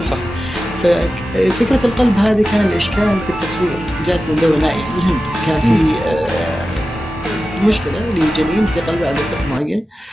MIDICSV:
0, 0, Header, 1, 6, 480
1, 0, Start_track
1, 0, Tempo, 478469
1, 59, Time_signature, 4, 2, 24, 8
1, 9608, End_track
2, 0, Start_track
2, 0, Title_t, "Lead electric guitar"
2, 0, Program_c, 0, 29
2, 0, Note_on_c, 0, 65, 80
2, 281, Note_off_c, 0, 65, 0
2, 2464, Note_on_c, 0, 81, 95
2, 2579, Note_off_c, 0, 81, 0
2, 2586, Note_on_c, 0, 79, 71
2, 2700, Note_off_c, 0, 79, 0
2, 2728, Note_on_c, 0, 77, 71
2, 2831, Note_off_c, 0, 77, 0
2, 2838, Note_on_c, 0, 74, 72
2, 2945, Note_off_c, 0, 74, 0
2, 2945, Note_on_c, 0, 77, 79
2, 3074, Note_off_c, 0, 77, 0
2, 3074, Note_on_c, 0, 74, 78
2, 3184, Note_off_c, 0, 74, 0
2, 3227, Note_on_c, 0, 72, 67
2, 3321, Note_off_c, 0, 72, 0
2, 3338, Note_on_c, 0, 69, 97
2, 3436, Note_off_c, 0, 69, 0
2, 3445, Note_on_c, 0, 72, 90
2, 3546, Note_off_c, 0, 72, 0
2, 3546, Note_on_c, 0, 69, 77
2, 3642, Note_on_c, 0, 62, 86
2, 3660, Note_off_c, 0, 69, 0
2, 4117, Note_off_c, 0, 62, 0
2, 4636, Note_on_c, 0, 81, 86
2, 4740, Note_on_c, 0, 84, 82
2, 4745, Note_off_c, 0, 81, 0
2, 5323, Note_off_c, 0, 84, 0
2, 5348, Note_on_c, 0, 81, 86
2, 6276, Note_off_c, 0, 81, 0
2, 7268, Note_on_c, 0, 78, 94
2, 7731, Note_off_c, 0, 78, 0
2, 8253, Note_on_c, 0, 76, 82
2, 8471, Note_off_c, 0, 76, 0
2, 8482, Note_on_c, 0, 76, 92
2, 8589, Note_off_c, 0, 76, 0
2, 8593, Note_on_c, 0, 78, 85
2, 8821, Note_off_c, 0, 78, 0
2, 8840, Note_on_c, 0, 76, 88
2, 9181, Note_off_c, 0, 76, 0
2, 9211, Note_on_c, 0, 74, 92
2, 9430, Note_off_c, 0, 74, 0
2, 9608, End_track
3, 0, Start_track
3, 0, Title_t, "Tonewheel organ"
3, 0, Program_c, 1, 16
3, 46, Note_on_c, 1, 72, 61
3, 50, Note_on_c, 1, 60, 61
3, 50, Note_on_c, 1, 65, 64
3, 526, Note_on_c, 1, 74, 69
3, 528, Note_off_c, 1, 72, 0
3, 529, Note_on_c, 1, 57, 68
3, 530, Note_off_c, 1, 60, 0
3, 530, Note_off_c, 1, 65, 0
3, 532, Note_on_c, 1, 66, 71
3, 537, Note_on_c, 1, 62, 75
3, 998, Note_on_c, 1, 72, 69
3, 1008, Note_off_c, 1, 74, 0
3, 1008, Note_on_c, 1, 60, 66
3, 1010, Note_off_c, 1, 57, 0
3, 1011, Note_off_c, 1, 66, 0
3, 1011, Note_on_c, 1, 67, 71
3, 1014, Note_off_c, 1, 62, 0
3, 1484, Note_off_c, 1, 72, 0
3, 1484, Note_on_c, 1, 57, 70
3, 1489, Note_off_c, 1, 60, 0
3, 1490, Note_on_c, 1, 74, 67
3, 1491, Note_off_c, 1, 67, 0
3, 1491, Note_on_c, 1, 62, 70
3, 1492, Note_on_c, 1, 66, 64
3, 2442, Note_off_c, 1, 57, 0
3, 2446, Note_off_c, 1, 62, 0
3, 2446, Note_off_c, 1, 74, 0
3, 2446, Note_on_c, 1, 60, 69
3, 2447, Note_off_c, 1, 66, 0
3, 2449, Note_on_c, 1, 72, 71
3, 2454, Note_on_c, 1, 65, 72
3, 2900, Note_on_c, 1, 69, 74
3, 2907, Note_on_c, 1, 57, 72
3, 2910, Note_on_c, 1, 54, 63
3, 2910, Note_on_c, 1, 62, 73
3, 2928, Note_off_c, 1, 60, 0
3, 2930, Note_off_c, 1, 72, 0
3, 2932, Note_off_c, 1, 65, 0
3, 3396, Note_off_c, 1, 69, 0
3, 3399, Note_off_c, 1, 57, 0
3, 3400, Note_off_c, 1, 54, 0
3, 3401, Note_off_c, 1, 62, 0
3, 3415, Note_on_c, 1, 57, 72
3, 3416, Note_on_c, 1, 69, 72
3, 3421, Note_on_c, 1, 64, 72
3, 3893, Note_off_c, 1, 57, 0
3, 3893, Note_off_c, 1, 69, 0
3, 3896, Note_off_c, 1, 64, 0
3, 4128, Note_on_c, 1, 69, 67
3, 4131, Note_on_c, 1, 57, 68
3, 4132, Note_on_c, 1, 64, 67
3, 4610, Note_off_c, 1, 69, 0
3, 4611, Note_off_c, 1, 57, 0
3, 4612, Note_off_c, 1, 64, 0
3, 4619, Note_on_c, 1, 74, 68
3, 4628, Note_on_c, 1, 57, 60
3, 4636, Note_on_c, 1, 62, 66
3, 4639, Note_on_c, 1, 66, 63
3, 6284, Note_off_c, 1, 74, 0
3, 6288, Note_off_c, 1, 57, 0
3, 6292, Note_off_c, 1, 62, 0
3, 6294, Note_off_c, 1, 66, 0
3, 6325, Note_on_c, 1, 65, 72
3, 6327, Note_on_c, 1, 60, 77
3, 6328, Note_on_c, 1, 72, 73
3, 6789, Note_off_c, 1, 65, 0
3, 6790, Note_off_c, 1, 60, 0
3, 6790, Note_off_c, 1, 72, 0
3, 6799, Note_on_c, 1, 62, 80
3, 6800, Note_on_c, 1, 74, 78
3, 6802, Note_on_c, 1, 66, 75
3, 6803, Note_on_c, 1, 57, 76
3, 7266, Note_off_c, 1, 62, 0
3, 7267, Note_off_c, 1, 66, 0
3, 7267, Note_off_c, 1, 74, 0
3, 7268, Note_off_c, 1, 57, 0
3, 7293, Note_on_c, 1, 64, 68
3, 7293, Note_on_c, 1, 69, 64
3, 7297, Note_on_c, 1, 57, 73
3, 7753, Note_off_c, 1, 64, 0
3, 7753, Note_off_c, 1, 69, 0
3, 7755, Note_off_c, 1, 57, 0
3, 7760, Note_on_c, 1, 72, 57
3, 7774, Note_on_c, 1, 65, 66
3, 7779, Note_on_c, 1, 60, 71
3, 8227, Note_off_c, 1, 72, 0
3, 8234, Note_off_c, 1, 65, 0
3, 8235, Note_on_c, 1, 66, 75
3, 8236, Note_off_c, 1, 60, 0
3, 8243, Note_on_c, 1, 62, 74
3, 8244, Note_on_c, 1, 74, 76
3, 8253, Note_on_c, 1, 57, 78
3, 8704, Note_off_c, 1, 66, 0
3, 8708, Note_off_c, 1, 62, 0
3, 8709, Note_off_c, 1, 74, 0
3, 8713, Note_off_c, 1, 57, 0
3, 8717, Note_on_c, 1, 72, 79
3, 8726, Note_on_c, 1, 60, 73
3, 8727, Note_on_c, 1, 67, 72
3, 9180, Note_on_c, 1, 66, 62
3, 9181, Note_on_c, 1, 62, 64
3, 9186, Note_off_c, 1, 72, 0
3, 9187, Note_on_c, 1, 57, 70
3, 9190, Note_off_c, 1, 60, 0
3, 9190, Note_off_c, 1, 67, 0
3, 9195, Note_on_c, 1, 74, 67
3, 9608, Note_off_c, 1, 57, 0
3, 9608, Note_off_c, 1, 62, 0
3, 9608, Note_off_c, 1, 66, 0
3, 9608, Note_off_c, 1, 74, 0
3, 9608, End_track
4, 0, Start_track
4, 0, Title_t, "Overdriven electric guitar"
4, 0, Program_c, 2, 29
4, 57, Note_on_c, 2, 41, 89
4, 58, Note_on_c, 2, 53, 94
4, 63, Note_on_c, 2, 48, 90
4, 522, Note_off_c, 2, 41, 0
4, 526, Note_on_c, 2, 38, 75
4, 532, Note_off_c, 2, 48, 0
4, 532, Note_off_c, 2, 53, 0
4, 536, Note_on_c, 2, 45, 95
4, 542, Note_on_c, 2, 50, 87
4, 1006, Note_off_c, 2, 38, 0
4, 1011, Note_off_c, 2, 45, 0
4, 1014, Note_off_c, 2, 50, 0
4, 1020, Note_on_c, 2, 48, 78
4, 1029, Note_on_c, 2, 55, 80
4, 1039, Note_on_c, 2, 60, 96
4, 1493, Note_off_c, 2, 48, 0
4, 1497, Note_off_c, 2, 55, 0
4, 1499, Note_on_c, 2, 44, 85
4, 1502, Note_off_c, 2, 60, 0
4, 1507, Note_on_c, 2, 51, 91
4, 1512, Note_on_c, 2, 56, 92
4, 1731, Note_off_c, 2, 44, 0
4, 1735, Note_on_c, 2, 38, 93
4, 1736, Note_off_c, 2, 51, 0
4, 1739, Note_off_c, 2, 56, 0
4, 1742, Note_on_c, 2, 45, 89
4, 1748, Note_on_c, 2, 50, 93
4, 1949, Note_off_c, 2, 38, 0
4, 1958, Note_off_c, 2, 45, 0
4, 1958, Note_off_c, 2, 50, 0
4, 1961, Note_on_c, 2, 38, 82
4, 1970, Note_on_c, 2, 45, 80
4, 1970, Note_on_c, 2, 50, 97
4, 2195, Note_off_c, 2, 45, 0
4, 2198, Note_off_c, 2, 38, 0
4, 2207, Note_on_c, 2, 45, 64
4, 2208, Note_off_c, 2, 50, 0
4, 2210, Note_on_c, 2, 38, 60
4, 2406, Note_off_c, 2, 45, 0
4, 2441, Note_off_c, 2, 38, 0
4, 2441, Note_on_c, 2, 41, 72
4, 2444, Note_on_c, 2, 48, 85
4, 2450, Note_on_c, 2, 53, 73
4, 2914, Note_off_c, 2, 41, 0
4, 2918, Note_off_c, 2, 48, 0
4, 2918, Note_on_c, 2, 38, 71
4, 2922, Note_on_c, 2, 45, 86
4, 2925, Note_off_c, 2, 53, 0
4, 2929, Note_on_c, 2, 50, 93
4, 3385, Note_off_c, 2, 45, 0
4, 3393, Note_off_c, 2, 38, 0
4, 3397, Note_on_c, 2, 45, 82
4, 3407, Note_off_c, 2, 50, 0
4, 3407, Note_on_c, 2, 52, 96
4, 3411, Note_on_c, 2, 57, 96
4, 3879, Note_off_c, 2, 52, 0
4, 3882, Note_off_c, 2, 45, 0
4, 3883, Note_on_c, 2, 50, 85
4, 3887, Note_on_c, 2, 43, 82
4, 3889, Note_off_c, 2, 57, 0
4, 3893, Note_on_c, 2, 55, 99
4, 4119, Note_off_c, 2, 43, 0
4, 4123, Note_on_c, 2, 45, 80
4, 4125, Note_off_c, 2, 50, 0
4, 4130, Note_off_c, 2, 55, 0
4, 4131, Note_on_c, 2, 52, 83
4, 4145, Note_on_c, 2, 57, 89
4, 4597, Note_off_c, 2, 45, 0
4, 4601, Note_on_c, 2, 38, 100
4, 4605, Note_off_c, 2, 52, 0
4, 4608, Note_off_c, 2, 57, 0
4, 4609, Note_on_c, 2, 45, 86
4, 4612, Note_on_c, 2, 50, 99
4, 5076, Note_off_c, 2, 50, 0
4, 5084, Note_off_c, 2, 38, 0
4, 5084, Note_off_c, 2, 45, 0
4, 5088, Note_on_c, 2, 50, 82
4, 5097, Note_on_c, 2, 57, 82
4, 5101, Note_on_c, 2, 62, 85
4, 5559, Note_on_c, 2, 38, 87
4, 5565, Note_off_c, 2, 50, 0
4, 5569, Note_on_c, 2, 45, 94
4, 5572, Note_off_c, 2, 57, 0
4, 5574, Note_off_c, 2, 62, 0
4, 5577, Note_on_c, 2, 50, 100
4, 5784, Note_off_c, 2, 38, 0
4, 5794, Note_off_c, 2, 45, 0
4, 5796, Note_on_c, 2, 38, 85
4, 5798, Note_off_c, 2, 50, 0
4, 5806, Note_on_c, 2, 45, 84
4, 5810, Note_on_c, 2, 50, 93
4, 6031, Note_off_c, 2, 38, 0
4, 6038, Note_off_c, 2, 45, 0
4, 6043, Note_on_c, 2, 38, 61
4, 6049, Note_off_c, 2, 50, 0
4, 6050, Note_on_c, 2, 45, 69
4, 6244, Note_off_c, 2, 38, 0
4, 6248, Note_off_c, 2, 45, 0
4, 6290, Note_on_c, 2, 41, 69
4, 6299, Note_on_c, 2, 48, 78
4, 6305, Note_on_c, 2, 53, 76
4, 6769, Note_off_c, 2, 41, 0
4, 6773, Note_off_c, 2, 48, 0
4, 6776, Note_off_c, 2, 53, 0
4, 6781, Note_on_c, 2, 38, 86
4, 6782, Note_on_c, 2, 45, 84
4, 6791, Note_on_c, 2, 50, 97
4, 7242, Note_off_c, 2, 45, 0
4, 7250, Note_off_c, 2, 38, 0
4, 7254, Note_on_c, 2, 45, 100
4, 7256, Note_on_c, 2, 52, 105
4, 7260, Note_off_c, 2, 50, 0
4, 7266, Note_on_c, 2, 57, 103
4, 7731, Note_off_c, 2, 45, 0
4, 7732, Note_off_c, 2, 52, 0
4, 7737, Note_off_c, 2, 57, 0
4, 7743, Note_on_c, 2, 41, 92
4, 7746, Note_on_c, 2, 48, 94
4, 7751, Note_on_c, 2, 53, 109
4, 8209, Note_off_c, 2, 41, 0
4, 8211, Note_off_c, 2, 48, 0
4, 8213, Note_on_c, 2, 38, 86
4, 8215, Note_off_c, 2, 53, 0
4, 8215, Note_on_c, 2, 45, 80
4, 8219, Note_on_c, 2, 50, 78
4, 8686, Note_off_c, 2, 38, 0
4, 8690, Note_on_c, 2, 48, 89
4, 8692, Note_off_c, 2, 45, 0
4, 8694, Note_off_c, 2, 50, 0
4, 8696, Note_on_c, 2, 55, 97
4, 8702, Note_on_c, 2, 60, 90
4, 9170, Note_off_c, 2, 48, 0
4, 9173, Note_off_c, 2, 55, 0
4, 9175, Note_off_c, 2, 60, 0
4, 9177, Note_on_c, 2, 44, 83
4, 9180, Note_on_c, 2, 56, 97
4, 9181, Note_on_c, 2, 51, 96
4, 9413, Note_off_c, 2, 44, 0
4, 9414, Note_off_c, 2, 56, 0
4, 9415, Note_off_c, 2, 51, 0
4, 9422, Note_on_c, 2, 38, 88
4, 9433, Note_on_c, 2, 45, 88
4, 9436, Note_on_c, 2, 50, 98
4, 9608, Note_off_c, 2, 38, 0
4, 9608, Note_off_c, 2, 45, 0
4, 9608, Note_off_c, 2, 50, 0
4, 9608, End_track
5, 0, Start_track
5, 0, Title_t, "Fingered electric bass"
5, 0, Program_c, 3, 33
5, 62, Note_on_c, 3, 29, 98
5, 508, Note_off_c, 3, 29, 0
5, 536, Note_on_c, 3, 26, 93
5, 984, Note_off_c, 3, 26, 0
5, 1020, Note_on_c, 3, 36, 85
5, 1466, Note_off_c, 3, 36, 0
5, 1502, Note_on_c, 3, 32, 81
5, 1724, Note_off_c, 3, 32, 0
5, 1737, Note_on_c, 3, 26, 89
5, 1962, Note_off_c, 3, 26, 0
5, 1982, Note_on_c, 3, 26, 87
5, 2205, Note_off_c, 3, 26, 0
5, 2209, Note_on_c, 3, 26, 76
5, 2438, Note_off_c, 3, 26, 0
5, 2446, Note_on_c, 3, 29, 90
5, 2899, Note_off_c, 3, 29, 0
5, 2939, Note_on_c, 3, 26, 89
5, 3386, Note_off_c, 3, 26, 0
5, 3400, Note_on_c, 3, 33, 72
5, 3856, Note_off_c, 3, 33, 0
5, 3898, Note_on_c, 3, 31, 84
5, 4122, Note_off_c, 3, 31, 0
5, 4140, Note_on_c, 3, 33, 83
5, 4587, Note_off_c, 3, 33, 0
5, 4620, Note_on_c, 3, 26, 78
5, 5067, Note_off_c, 3, 26, 0
5, 5108, Note_on_c, 3, 38, 81
5, 5552, Note_off_c, 3, 38, 0
5, 5588, Note_on_c, 3, 26, 91
5, 5809, Note_off_c, 3, 26, 0
5, 5831, Note_on_c, 3, 26, 98
5, 6050, Note_off_c, 3, 26, 0
5, 6076, Note_on_c, 3, 26, 78
5, 6293, Note_off_c, 3, 26, 0
5, 6306, Note_on_c, 3, 29, 101
5, 6751, Note_off_c, 3, 29, 0
5, 6785, Note_on_c, 3, 26, 91
5, 7230, Note_off_c, 3, 26, 0
5, 7256, Note_on_c, 3, 33, 80
5, 7706, Note_off_c, 3, 33, 0
5, 7743, Note_on_c, 3, 29, 104
5, 8189, Note_off_c, 3, 29, 0
5, 8229, Note_on_c, 3, 26, 93
5, 8673, Note_off_c, 3, 26, 0
5, 8705, Note_on_c, 3, 36, 90
5, 9151, Note_off_c, 3, 36, 0
5, 9190, Note_on_c, 3, 32, 84
5, 9410, Note_off_c, 3, 32, 0
5, 9425, Note_on_c, 3, 26, 89
5, 9608, Note_off_c, 3, 26, 0
5, 9608, End_track
6, 0, Start_track
6, 0, Title_t, "Drums"
6, 61, Note_on_c, 9, 42, 68
6, 63, Note_on_c, 9, 36, 99
6, 162, Note_off_c, 9, 42, 0
6, 163, Note_off_c, 9, 36, 0
6, 545, Note_on_c, 9, 42, 68
6, 557, Note_on_c, 9, 38, 104
6, 645, Note_off_c, 9, 42, 0
6, 657, Note_off_c, 9, 38, 0
6, 917, Note_on_c, 9, 38, 25
6, 1017, Note_off_c, 9, 38, 0
6, 1019, Note_on_c, 9, 42, 64
6, 1022, Note_on_c, 9, 36, 110
6, 1119, Note_off_c, 9, 42, 0
6, 1122, Note_off_c, 9, 36, 0
6, 1495, Note_on_c, 9, 42, 69
6, 1507, Note_on_c, 9, 38, 107
6, 1595, Note_off_c, 9, 42, 0
6, 1608, Note_off_c, 9, 38, 0
6, 1739, Note_on_c, 9, 36, 104
6, 1839, Note_off_c, 9, 36, 0
6, 1974, Note_on_c, 9, 42, 58
6, 1977, Note_on_c, 9, 36, 99
6, 2075, Note_off_c, 9, 42, 0
6, 2078, Note_off_c, 9, 36, 0
6, 2455, Note_on_c, 9, 42, 61
6, 2467, Note_on_c, 9, 38, 111
6, 2555, Note_off_c, 9, 42, 0
6, 2567, Note_off_c, 9, 38, 0
6, 2934, Note_on_c, 9, 42, 66
6, 2935, Note_on_c, 9, 36, 102
6, 3035, Note_off_c, 9, 36, 0
6, 3035, Note_off_c, 9, 42, 0
6, 3416, Note_on_c, 9, 42, 65
6, 3428, Note_on_c, 9, 38, 101
6, 3516, Note_off_c, 9, 42, 0
6, 3528, Note_off_c, 9, 38, 0
6, 3896, Note_on_c, 9, 36, 94
6, 3899, Note_on_c, 9, 42, 63
6, 3996, Note_off_c, 9, 36, 0
6, 3999, Note_off_c, 9, 42, 0
6, 4136, Note_on_c, 9, 36, 94
6, 4236, Note_off_c, 9, 36, 0
6, 4378, Note_on_c, 9, 42, 68
6, 4391, Note_on_c, 9, 38, 102
6, 4479, Note_off_c, 9, 42, 0
6, 4491, Note_off_c, 9, 38, 0
6, 4620, Note_on_c, 9, 36, 107
6, 4721, Note_off_c, 9, 36, 0
6, 4761, Note_on_c, 9, 38, 26
6, 4862, Note_off_c, 9, 38, 0
6, 4868, Note_on_c, 9, 42, 75
6, 4968, Note_off_c, 9, 42, 0
6, 5103, Note_on_c, 9, 36, 106
6, 5203, Note_off_c, 9, 36, 0
6, 5351, Note_on_c, 9, 42, 70
6, 5363, Note_on_c, 9, 38, 110
6, 5451, Note_off_c, 9, 42, 0
6, 5463, Note_off_c, 9, 38, 0
6, 5587, Note_on_c, 9, 36, 114
6, 5687, Note_off_c, 9, 36, 0
6, 5727, Note_on_c, 9, 38, 31
6, 5827, Note_off_c, 9, 38, 0
6, 5829, Note_on_c, 9, 36, 96
6, 5830, Note_on_c, 9, 42, 66
6, 5929, Note_off_c, 9, 36, 0
6, 5931, Note_off_c, 9, 42, 0
6, 6300, Note_on_c, 9, 42, 64
6, 6312, Note_on_c, 9, 38, 93
6, 6400, Note_off_c, 9, 42, 0
6, 6412, Note_off_c, 9, 38, 0
6, 6678, Note_on_c, 9, 38, 28
6, 6778, Note_off_c, 9, 38, 0
6, 6787, Note_on_c, 9, 36, 103
6, 6789, Note_on_c, 9, 42, 60
6, 6887, Note_off_c, 9, 36, 0
6, 6889, Note_off_c, 9, 42, 0
6, 7263, Note_on_c, 9, 42, 64
6, 7275, Note_on_c, 9, 38, 99
6, 7364, Note_off_c, 9, 42, 0
6, 7376, Note_off_c, 9, 38, 0
6, 7743, Note_on_c, 9, 42, 66
6, 7744, Note_on_c, 9, 36, 96
6, 7843, Note_off_c, 9, 42, 0
6, 7844, Note_off_c, 9, 36, 0
6, 8224, Note_on_c, 9, 42, 63
6, 8236, Note_on_c, 9, 38, 103
6, 8324, Note_off_c, 9, 42, 0
6, 8336, Note_off_c, 9, 38, 0
6, 8705, Note_on_c, 9, 36, 102
6, 8708, Note_on_c, 9, 42, 67
6, 8805, Note_off_c, 9, 36, 0
6, 8809, Note_off_c, 9, 42, 0
6, 9180, Note_on_c, 9, 42, 62
6, 9192, Note_on_c, 9, 38, 106
6, 9281, Note_off_c, 9, 42, 0
6, 9293, Note_off_c, 9, 38, 0
6, 9426, Note_on_c, 9, 36, 101
6, 9526, Note_off_c, 9, 36, 0
6, 9558, Note_on_c, 9, 38, 31
6, 9608, Note_off_c, 9, 38, 0
6, 9608, End_track
0, 0, End_of_file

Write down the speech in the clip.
صح. ففكره القلب هذه كان الإشكال في التصوير جات من دولة نائية من الهند. كان في آه، مشكلة لجنين في قلبه عنده ثقب معين